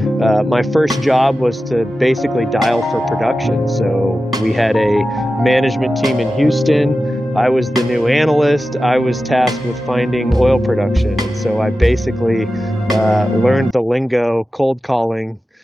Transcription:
0.01 3.41 C#3 medium
0.01 3.42 C#3 medium
0.01 3.42 C#4 medium
0.01 3.43 C#4 medium
0.01 3.43 D#4 medium
0.01 3.42 D#4 medium
0.01 3.42 F4 medium
0.05 3.43 F4 medium
0.05 2.15 C5 medium
0.90 cross-stick loud
2.18 2.59 C#5 soft
2.18 2.58 F5 medium
2.60 2.81 D#5 medium
2.60 2.81 G5 medium
2.60 cross-stick loud
2.82 3.03 G5 medium
2.82 3.03 A#5 medium
3.04 3.24 F5 medium
3.04 3.24 G#5 medium
3.25 3.66 C#5 soft
3.25 3.66 F5 medium
3.44 6.41 A#2 medium
3.44 6.43 A#2 medium
3.44 6.43 G#3 medium
3.44 6.42 A#3 medium
3.44 6.42 C#4 medium
3.44 6.43 C#4 medium
3.44 6.43 G#4 medium
3.44 13.71 C5 medium
3.49 6.23 C5 medium
4.33 cross-stick loud
4.75 4.95 A#5 medium
4.97 5.16 G#5 medium
5.17 5.38 G5 medium
5.39 5.79 F5 medium
5.82 6.02 D#5 medium
6.03 6.23 C#5 medium
6.03 cross-stick medium
6.24 6.48 C5 medium
6.44 9.84 C3 medium
6.44 10.28 C3 medium
6.44 9.85 A#3 medium
6.44 13.71 A#3 medium
6.44 6.53 D4 soft
6.44 10.28 D#4 medium
6.44 9.86 G4 medium
6.49 9.88 D#4 medium
6.49 9.86 C5 medium
7.76 cross-stick loud
9.47 cross-stick medium
10.30 12.84 G#2 medium
10.30 13.71 G#2 medium
10.30 13.71 F#3 medium
10.30 12.84 G#3 medium
10.30 12.85 A#3 medium
10.30 12.85 F4 medium
10.30 13.71 F5 medium
10.30 kick loud
10.34 12.86 F#4 medium
10.34 12.86 C5 medium
10.96 kick medium
11.19 cross-stick loud
11.82 kick medium
12.88 13.71 G#2 medium
12.88 13.71 G#3 medium
12.88 13.71 A#3 soft
12.88 13.71 F4 soft
12.88 13.71 F#4 medium
12.88 13.71 C5 medium
12.88 cross-stick loud

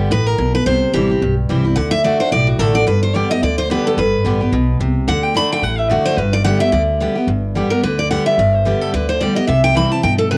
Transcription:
0.00 0.10 B3 medium
0.00 0.10 G4 loud
0.11 0.34 A1 medium
0.11 0.38 A2 medium
0.11 0.27 B4 loud
0.27 0.54 A#4 medium
0.38 0.62 B1 medium
0.38 0.65 B2 medium
0.55 0.66 B4 medium
0.66 0.83 C2 medium
0.66 1.19 C3 loud
0.66 0.92 C5 medium
0.94 1.17 A1 medium
0.94 1.09 E3 medium
0.94 1.09 G3 medium
0.94 1.09 C4 medium
0.94 1.08 E4 loud
0.94 1.34 G4 medium
1.09 1.22 C4 medium
1.09 1.21 E4 medium
1.21 1.45 B1 medium
1.21 1.75 G2 loud
1.49 1.73 C2 medium
1.49 1.64 E3 medium
1.49 1.64 G3 medium
1.49 1.64 C4 medium
1.49 1.63 E4 loud
1.64 1.77 C4 soft
1.64 1.76 E4 medium
1.76 2.10 D2 medium
1.76 2.03 D3 loud
1.76 1.90 F#5 medium
1.91 2.03 E5 loud
2.04 2.19 D3 medium
2.04 2.19 A3 medium
2.04 2.19 D4 medium
2.04 2.19 F#4 medium
2.04 2.19 D5 medium
2.20 2.32 D4 medium
2.20 2.32 F#4 medium
2.20 2.31 C5 medium
2.32 2.55 B1 medium
2.32 2.85 A2 medium
2.32 2.47 D5 loud
2.47 2.59 F#4 medium
2.59 2.83 A1 medium
2.59 2.74 D3 medium
2.59 2.74 A3 medium
2.59 2.75 D4 medium
2.59 2.73 F#4 medium
2.59 2.74 A4 medium
2.74 2.87 D4 soft
2.74 2.86 F#4 medium
2.74 2.87 D5 loud
2.87 3.20 G1 medium
2.87 3.40 G2 medium
2.87 3.02 B4 medium
3.03 3.16 C5 medium
3.14 3.29 D3 medium
3.14 3.29 G3 medium
3.14 3.30 B3 medium
3.14 3.29 G4 loud
3.14 3.30 D5 medium
3.30 3.43 B3 medium
3.30 3.42 G4 medium
3.30 3.42 D#5 loud
3.42 3.76 D2 medium
3.42 3.69 D3 medium
3.42 3.58 D5 medium
3.58 3.70 C5 medium
3.70 3.96 D3 medium
3.70 3.97 G3 medium
3.70 3.97 B3 loud
3.70 3.97 G4 medium
3.70 3.85 B4 medium
3.87 3.98 A4 medium
3.97 4.14 G1 loud
3.97 4.50 G2 loud
3.97 4.77 B4 medium
4.24 4.48 A1 medium
4.24 4.40 D3 medium
4.24 4.40 G3 medium
4.24 4.40 B3 medium
4.24 4.39 G4 loud
4.41 4.53 B3 medium
4.41 4.52 G4 medium
4.52 4.76 B1 medium
4.52 4.79 B2 medium
4.80 5.03 C2 medium
4.80 5.07 C3 medium
5.07 5.41 D2 medium
5.07 5.33 D3 loud
5.07 5.24 F#5 medium
5.24 5.35 G5 loud
5.34 5.61 D3 medium
5.34 5.62 A3 medium
5.34 5.62 D4 medium
5.34 5.62 F#4 loud
5.34 5.51 B5 loud
5.52 5.63 G5 loud
5.62 5.96 A1 medium
5.62 6.16 A2 medium
5.62 5.78 F#5 medium
5.78 5.91 E5 loud
5.90 6.16 D3 medium
5.90 6.17 A3 loud
5.90 6.17 D4 loud
5.90 6.17 F#4 loud
5.90 6.05 D5 medium
6.06 6.18 C5 loud
6.17 6.51 G1 medium
6.17 6.71 G2 loud
6.17 6.33 B4 medium
6.33 6.44 D5 loud
6.45 6.60 D3 medium
6.45 6.60 G3 loud
6.45 6.60 B3 medium
6.45 6.59 G4 loud
6.45 6.60 F#5 loud
6.60 6.73 B3 soft
6.60 6.72 G4 medium
6.60 6.72 E5 loud
6.72 7.06 D2 loud
6.72 6.99 D3 loud
6.72 6.82 D5 medium
7.01 7.15 D3 medium
7.01 7.16 G3 medium
7.01 7.16 B3 loud
7.01 7.14 G4 loud
7.16 7.29 B3 medium
7.16 7.28 G4 medium
7.27 7.61 G1 medium
7.27 7.81 G2 medium
7.55 7.70 D3 medium
7.55 7.71 G3 medium
7.55 7.71 B3 medium
7.55 7.69 G4 medium
7.70 7.83 B3 medium
7.70 7.83 G4 medium
7.70 7.83 A#4 medium
7.83 8.16 D2 medium
7.83 8.09 D3 medium
7.83 7.98 B4 medium
7.99 8.10 D5 medium
8.11 8.37 D3 medium
8.11 8.38 G3 medium
8.11 8.38 B3 loud
8.11 8.38 G4 loud
8.11 8.26 F#5 medium
8.26 8.38 E5 medium
8.38 8.71 G1 medium
8.38 8.91 G2 medium
8.38 8.55 D5 medium
8.55 8.66 C5 loud
8.65 8.92 D3 medium
8.65 8.92 G3 medium
8.65 8.93 B3 medium
8.65 8.93 G4 medium
8.65 8.81 B4 medium
8.81 8.93 A4 medium
8.93 9.27 D2 medium
8.93 9.19 D3 loud
8.93 9.08 B4 medium
9.09 9.21 C5 medium
9.20 9.36 D3 medium
9.20 9.36 G3 medium
9.20 9.36 B3 medium
9.20 9.34 G4 loud
9.20 9.36 D5 medium
9.35 9.49 B3 soft
9.35 9.48 G4 medium
9.35 9.47 D#5 loud
9.47 9.82 C2 medium
9.47 10.01 C3 loud
9.47 9.63 E5 medium
9.64 9.76 G5 loud
9.75 9.90 E3 medium
9.75 9.91 G3 medium
9.75 9.91 C4 medium
9.75 9.89 E4 loud
9.75 9.92 B5 loud
9.91 10.04 C4 medium
9.91 10.03 E4 medium
9.91 10.03 A5 loud
10.03 10.37 G2 medium
10.03 10.30 B2 medium
10.03 10.13 G5 loud
10.18 10.30 A4 medium
10.31 10.37 C3 medium
10.31 10.37 B4 medium

